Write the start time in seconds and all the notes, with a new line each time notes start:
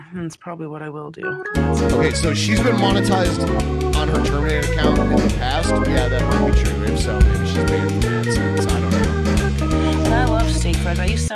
1.23 F#4
1.45 G#4
1.54 D#2 D#3 A#3 C#4 F4 G#4, kick, ride
1.77 A#4, snare, ride
1.89 G2, kick, hi-hat pedal, ride
2.01 D#2
2.11 C#2 C#5, ride
2.22 G#2 D#5, kick, ride
2.44 ride
2.48 C#5
2.56 A#2 A#3 C#4 F4 G#4, kick, hi-hat pedal, ride
2.78 G3 C4 E4, ride
2.84 A#4
2.90 A2, kick, ride
2.95 A#4
3.12 A4, ride
3.25 G2 C4 E4, kick, hi-hat pedal, ride
3.37 E2
3.47 C2 D3 A3 C4 F#4, ride
3.59 D2, kick, ride
3.81 ride
3.92 C2 F#4, kick, hi-hat pedal, ride
4.14 A3 B3 D4 F#4 G4, ride
4.26 B1, kick, ride
4.42 A#4
4.49 B4, ride
4.61 A1, kick, hi-hat pedal, ride
4.81 G3 A3 B3 D4 F#4, ride
4.86 C#5
4.95 G1, kick, ride
5.17 snare, ride
5.29 F#1, kick, hi-hat pedal, ride
5.51 ride
5.56 D5
5.63 F1 G#3 C4 D#4 G4, kick, ride
5.69 C5
5.85 F3 C4 D#4 G#4, ride
5.91 A#4
5.97 G#1, kick, hi-hat pedal, ride
6.19 E3 D4 G#4 C#5, ride
6.25 G#4
6.31 B1 G#3 C#4 D4 F#4, kick, snare, ride
6.53 kick, ride
6.65 C#2, kick, hi-hat pedal, ride
6.86 D#3 A#3 C#4 G4, ride
6.99 D#2, kick, ride
7.04 F#4
7.11 C#2
7.21 A#1, kick, ride
7.26 G4
7.33 F2, hi-hat pedal
7.55 D#3 A#3 C#4 G4 A#4, ride
7.66 G2, kick, ride
7.89 ride
8.00 A#2 A4, kick, hi-hat pedal, ride
8.23 A#4, ride
8.34 G2 D#3 A#3 C#4 G4, kick, ride
8.57 G4, ride
8.69 F2, kick, hi-hat pedal, ride
8.91 A4, snare, ride
9.02 D#2 G4, kick, ride
9.25 snare, ride
9.36 C#2 G4, kick, hi-hat pedal, ride
9.58 D#4, ride
9.71 D#2 D#3 A#3 C#4 G4, kick, ride
9.92 ride
10.05 G#1 D#3 A#3 C#4 G4, kick, hi-hat pedal, ride
10.27 ride
10.39 A#1, kick, ride
10.61 ride
10.73 C#2, kick, hi-hat pedal, ride
10.96 ride
11.07 D#2, kick, ride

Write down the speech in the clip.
That's probably what I will do because that's Okay, so she's been monetized on her terminated account in the past, yeah, that might be true. If so, maybe she's banned from AdSense. I don't know. Sounds good. And I love steak fries. I used to.